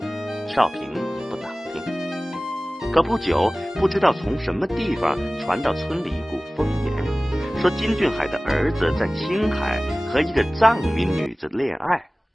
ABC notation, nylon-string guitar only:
X:1
M:2/4
L:1/8
Q:"Swing" 1/4=128
K:Eb
V:1 name="Nylon-string guitar"
[A,,A,B,EAe]2 [B,EAe] [B,EAe] | [C,G,B,=EGc]2 [B,EGc] [B,EGc] | [F,CEAc]2 [CEAc]2 | [B,FGd]2 [B,FGd] [FGd] |
[E,F,B,EGe]2 [B,EGe]2 | [B,,F,B,DFB]2 [B,DFB]2 | [E,B,EGB]2 [B,EGB]2 | [K:Ab] [A,,E,B,CEA]2 [B,CEA] [B,CEA] |
[D,A,EFA]2 [A,EFA]2 | [A,,E,A,CEA]2 [A,CEA] [A,CEA] | [D,A,EFA]2 [A,EFA]2 | [E,A,EAB]2 [A,EAB] [EAB] |]